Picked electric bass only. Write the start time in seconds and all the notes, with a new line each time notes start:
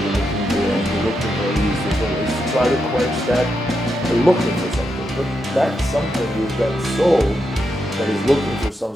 0.14 G1
0.48 F1
0.84 F1
1.18 F1
1.55 D2
1.91 D#2
2.25 D#2
2.60 D#2
2.95 D#2
3.31 A#1
3.67 A#1
4.03 A#1
4.38 A#1
4.73 C2
5.09 C2
5.44 G2
5.79 C2
6.14 C2
6.49 C2
6.83 C2
7.21 C2
7.56 G1
7.91 G2
8.26 G1
8.62 D2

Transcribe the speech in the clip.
they're looking there, mm-hmm. and they're looking various different ways to try to quench that. They're looking for something, but that something is that soul that is looking for some